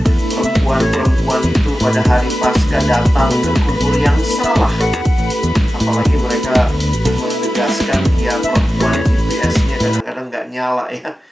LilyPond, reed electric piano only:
\new Staff \with { instrumentName = "Reed electric piano" } { \time 4/4 \key a \mixolydian \tempo 4 = 120 <a b d' e' a'>4. <a cis' e' g' a'>2~ <a cis' e' g' a'>8 | <a b d' fis' a'>2 <a b d' fis' a'>2 | <a b d' e' a'>4. <a cis' e' g' a'>2~ <a cis' e' g' a'>8 | <a b d' fis' a'>2 <a b d' fis' a'>2 |
<a b d' e' a'>4. <a cis' e' g' a'>2~ <a cis' e' g' a'>8 | }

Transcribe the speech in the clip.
Perempuan-perempuan itu pada hari Paskah datang ke kubur yang salah. Apalagi mereka menegaskan ya perempuan GPS-nya kadang-kadang nggak nyala ya.